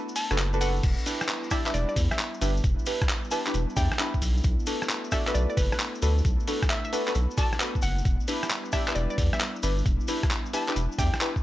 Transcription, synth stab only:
0.31 0.36 D4 medium
0.31 0.36 F#4 medium
0.31 0.36 A4 medium
0.31 0.36 B4 loud
0.54 0.59 D4 medium
0.54 0.59 F#4 medium
0.54 0.59 A4 medium
0.54 0.59 B4 medium
0.61 0.76 D4 loud
0.61 0.76 F#4 medium
0.61 0.76 A4 medium
0.61 0.76 B4 loud
1.06 1.49 D4 medium
1.06 1.49 E4 medium
1.06 1.49 G4 medium
1.06 1.49 B4 medium
1.51 1.61 D4 loud
1.51 1.61 E4 medium
1.51 1.61 G4 loud
1.51 1.61 D5 loud
1.66 2.40 D4 medium
1.66 2.40 E4 medium
1.66 2.40 G4 medium
1.66 2.40 B4 medium
2.41 2.51 D4 medium
2.41 2.51 E4 medium
2.41 2.51 G4 medium
2.41 2.51 B4 medium
2.87 3.02 D4 medium
2.87 3.02 E4 medium
2.87 3.02 G4 medium
2.87 3.02 B4 medium
3.32 3.41 D4 medium
3.32 3.41 E4 medium
3.32 3.41 G4 medium
3.32 3.41 B4 loud
3.47 3.54 D4 loud
3.47 3.54 E4 medium
3.47 3.54 G4 medium
3.47 3.54 B4 loud
3.77 3.86 D4 loud
3.77 3.86 E4 medium
3.77 3.86 G4 medium
3.77 3.86 D5 loud
3.99 4.09 D4 medium
3.99 4.09 E4 medium
3.99 4.09 G4 medium
3.99 4.09 B4 loud
4.67 5.10 D4 medium
4.67 5.10 F#4 medium
4.67 5.10 A4 medium
4.67 5.10 B4 medium
5.12 5.21 D4 loud
5.12 5.21 F#4 loud
5.12 5.21 A4 loud
5.12 5.21 D5 loud
5.27 6.01 D4 medium
5.27 6.01 F#4 medium
5.27 6.01 A4 medium
5.27 6.01 B4 medium
6.02 6.12 D4 medium
6.02 6.12 F#4 medium
6.02 6.12 A4 medium
6.02 6.12 B4 loud
6.47 6.62 D4 medium
6.47 6.62 F#4 medium
6.47 6.62 A4 medium
6.47 6.62 B4 medium
6.92 7.02 D4 medium
6.92 7.02 F#4 medium
6.92 7.02 A4 medium
6.92 7.02 B4 loud
7.07 7.15 D4 loud
7.07 7.15 F#4 medium
7.07 7.15 A4 medium
7.07 7.15 B4 loud
7.38 7.47 D4 loud
7.38 7.47 F#4 medium
7.38 7.47 A4 medium
7.38 7.47 D5 loud
7.60 7.70 D4 medium
7.60 7.70 F#4 medium
7.60 7.70 A4 medium
7.60 7.70 B4 loud
8.28 8.71 D4 medium
8.28 8.71 E4 medium
8.28 8.71 G4 medium
8.28 8.71 B4 medium
8.73 8.82 D4 loud
8.73 8.82 E4 loud
8.73 8.82 G4 loud
8.73 8.82 D5 loud
8.88 9.61 D4 medium
8.88 9.61 E4 medium
8.88 9.61 G4 medium
8.88 9.61 B4 medium
9.63 9.72 D4 medium
9.63 9.73 E4 medium
9.63 9.72 G4 medium
9.63 9.72 B4 loud
10.08 10.23 D4 medium
10.08 10.23 E4 medium
10.08 10.23 G4 medium
10.08 10.23 B4 medium
10.53 10.63 D4 medium
10.53 10.63 E4 medium
10.53 10.63 G4 medium
10.53 10.63 B4 loud
10.69 10.76 D4 medium
10.69 10.76 E4 medium
10.69 10.76 G4 medium
10.69 10.76 B4 loud
10.98 11.08 D4 loud
10.98 11.08 E4 medium
10.98 11.08 G4 medium
10.98 11.08 D5 loud
11.21 11.30 D4 loud
11.21 11.30 E4 medium
11.21 11.30 G4 medium
11.21 11.30 B4 loud

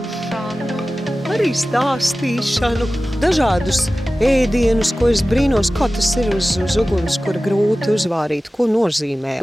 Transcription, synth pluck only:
0.00 0.29 G#3 medium
0.00 0.28 G#4 medium
0.31 0.59 C4 medium
0.31 0.58 C5 medium
0.60 0.68 C#4 medium
0.60 0.68 C#5 medium
0.69 1.05 C4 medium
0.69 1.04 C5 medium
1.06 1.23 C#4 medium
1.06 1.22 C#5 medium
1.25 1.79 D#4 medium
1.25 1.78 D#5 medium
1.81 2.35 C#4 medium
1.81 2.34 C#5 loud
2.38 2.54 G#3 medium
2.38 2.54 G#4 medium
2.57 2.73 G#3 medium
2.57 2.73 G#4 medium
2.75 3.29 A#3 medium
2.75 3.28 A#4 medium
3.32 3.59 C4 medium
3.32 3.59 C5 medium
3.60 3.68 C#4 medium
3.60 3.68 C#5 medium
3.69 4.05 C4 medium
3.69 4.04 C5 medium
4.07 4.23 D#4 medium
4.07 4.23 D#5 loud
4.25 4.79 F4 medium
4.25 4.78 F5 medium
4.82 5.35 D#4 medium
4.82 5.34 D#5 medium
5.38 5.54 A#3 medium
5.38 5.54 A#4 medium
5.57 5.73 F3 medium
5.57 5.73 F4 loud
5.75 6.29 G#3 medium
5.75 6.28 G#4 medium
6.31 6.59 C4 medium
6.31 6.58 C5 medium
6.60 6.68 C#4 medium
6.60 6.68 C#5 medium
6.69 7.05 C4 medium
6.69 7.04 C5 medium
7.06 7.23 C#4 medium
7.06 7.22 C#5 medium
7.25 7.79 D#4 medium
7.25 7.78 D#5 medium
7.81 8.06 C#4 medium
7.81 8.06 C#5 loud

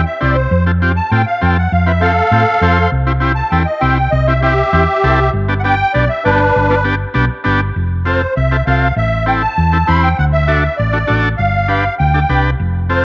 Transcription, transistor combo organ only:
0.21 0.36 C4 medium
0.21 0.37 E4 medium
0.21 0.37 G4 medium
0.66 0.71 C4 medium
0.66 0.72 F4 medium
0.66 0.72 A4 medium
0.82 0.92 C4 medium
0.82 0.92 F4 medium
0.82 0.92 G4 medium
1.12 1.22 C4 medium
1.12 1.22 F4 medium
1.12 1.22 A4 medium
1.41 1.57 C4 medium
1.41 1.57 F4 medium
1.41 1.58 A4 medium
1.86 1.92 C4 medium
1.86 1.92 F4 medium
1.86 1.92 B4 medium
2.01 2.12 C4 medium
2.01 2.12 F4 medium
2.01 2.12 A4 medium
2.32 2.43 C4 medium
2.32 2.43 F4 medium
2.32 2.43 A4 medium
2.62 2.78 C4 medium
2.62 2.79 F4 medium
2.62 2.79 A4 medium
2.62 2.91 C5 medium
3.07 3.12 C4 medium
3.07 3.12 E4 medium
3.07 3.13 G4 medium
3.20 3.32 C4 medium
3.20 3.33 E4 medium
3.20 3.33 G4 medium
3.52 3.63 C4 medium
3.52 3.63 E4 medium
3.52 3.63 A4 medium
3.81 3.98 C4 medium
3.81 3.98 E4 medium
3.81 3.98 G4 medium
4.28 4.33 C4 medium
4.28 4.34 E4 medium
4.28 4.33 G4 medium
4.42 4.53 C4 medium
4.42 4.54 E4 medium
4.42 4.54 G4 medium
4.73 4.84 C4 medium
4.73 4.84 E4 medium
4.73 4.85 G4 medium
5.04 5.20 C4 medium
5.04 5.20 E4 medium
5.04 5.20 A4 loud
5.48 5.54 B3 medium
5.48 5.54 D4 medium
5.48 5.54 G4 medium
5.64 5.75 B3 medium
5.64 5.75 D4 medium
5.64 5.75 G4 medium
5.94 6.05 B3 medium
5.94 6.05 D4 medium
5.94 6.05 G4 medium
6.25 6.41 B3 medium
6.25 6.41 D4 medium
6.25 6.41 G4 medium
6.69 6.75 B3 medium
6.69 6.75 D4 medium
6.69 6.76 F4 medium
6.84 6.95 B3 medium
6.84 6.95 D4 medium
6.84 6.96 G4 loud
7.14 7.25 B3 medium
7.14 7.25 D4 medium
7.14 7.26 G4 loud
7.44 7.61 B3 medium
7.44 7.61 D4 medium
7.44 7.61 G4 loud
8.06 8.22 C4 medium
8.06 8.22 F4 medium
8.06 8.22 A4 medium
8.51 8.57 C4 medium
8.51 8.57 F4 medium
8.51 8.57 A4 medium
8.67 8.88 C4 medium
8.67 8.88 F4 medium
8.67 8.88 A4 medium
9.26 9.42 C4 medium
9.26 9.42 E4 medium
9.26 9.43 A4 medium
9.72 9.78 C4 medium
9.72 9.78 E4 medium
9.72 9.78 A4 medium
9.87 10.08 C4 medium
9.87 10.08 E4 medium
9.87 10.09 C5 medium
10.48 10.64 D4 medium
10.48 10.64 F#4 medium
10.48 10.64 A4 medium
10.93 10.98 D4 medium
10.93 10.98 F#4 medium
10.93 10.99 A4 medium
11.07 11.29 D4 medium
11.07 11.29 F#4 medium
11.07 11.29 A4 medium
11.68 11.84 D4 medium
11.68 11.84 G4 medium
11.68 11.85 B4 medium
12.14 12.19 D4 medium
12.14 12.20 G4 medium
12.14 12.20 A4 medium
12.29 12.50 D4 medium
12.29 12.51 G4 medium
12.29 12.50 B4 medium
12.89 13.04 C4 medium
12.89 13.04 F4 medium
12.89 13.04 A4 medium

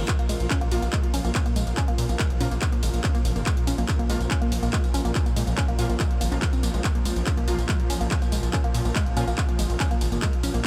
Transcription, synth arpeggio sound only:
0.19 0.25 A#3 medium
0.29 0.36 G#3 medium
0.50 0.57 C#4 loud
0.61 0.65 A#3 loud
0.82 0.88 A#3 medium
0.93 0.99 G#3 medium
1.14 1.20 C#4 loud
1.25 1.28 A#3 loud
1.46 1.52 A#3 medium
1.56 1.62 G#3 medium
1.77 1.83 C#4 loud
1.88 1.92 A#3 loud
2.09 2.15 A#3 medium
2.19 2.26 G#3 medium
2.41 2.47 C#4 loud
2.51 2.55 A#3 loud
2.72 2.78 A#3 medium
2.83 2.89 G#3 medium
3.04 3.10 C#4 loud
3.15 3.18 A#3 loud
3.36 3.42 A#3 medium
3.46 3.52 G#3 medium
3.67 3.74 C#4 loud
3.78 3.82 A#3 loud
3.99 4.05 A#3 medium
4.10 4.16 G#3 medium
4.31 4.37 C#4 loud
4.42 4.45 A#3 loud
4.63 4.69 A#3 medium
4.73 4.79 G#3 medium
4.94 5.00 C#4 loud
5.05 5.08 A#3 loud
5.26 5.32 A#3 medium
5.36 5.43 G#3 medium
5.58 5.64 C#4 loud
5.68 5.72 A#3 loud
5.89 5.95 A#3 medium
6.00 6.06 G#3 medium
6.21 6.27 A#3 medium
6.32 6.35 C#4 medium
6.53 6.62 C4 medium
6.63 6.67 A#3 medium
6.74 6.83 G#3 medium
6.95 7.01 A#3 medium
7.05 7.12 G#3 medium
7.27 7.33 C#4 loud
7.37 7.41 A#3 loud
7.58 7.64 A#3 medium
7.69 7.75 G#3 medium
7.90 7.96 C#4 loud
8.01 8.04 A#3 loud
8.22 8.28 A#3 medium
8.32 8.38 G#3 medium
8.53 8.60 C#4 loud
8.64 8.68 A#3 loud
8.85 8.91 A#3 medium
8.96 9.02 G#3 medium
9.17 9.23 C#4 loud
9.28 9.31 A#3 loud
9.49 9.55 A#3 medium
9.59 9.65 G#3 medium
9.80 9.86 C#4 loud
9.91 9.94 A#3 loud
10.12 10.18 A#3 medium
10.22 10.29 G#3 medium
10.43 10.50 C#4 loud
10.54 10.58 A#3 loud

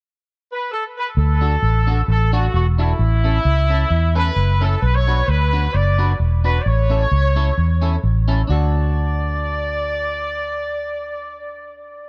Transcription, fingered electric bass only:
1.17 1.55 D2 loud
1.62 2.01 A1 medium
2.08 2.47 A1 medium
2.54 2.93 E1 medium
2.99 3.38 A1 medium
3.45 3.84 C#2 medium
3.90 4.29 E2 loud
4.36 4.75 F#1 medium
4.82 5.21 B1 medium
5.28 5.67 D2 medium
5.74 6.13 F#1 medium
6.20 6.58 E1 medium
6.66 7.05 A1 loud
7.11 7.50 C#2 medium
7.58 7.96 E2 medium
8.04 8.42 A1 loud
8.49 12.09 D2 medium

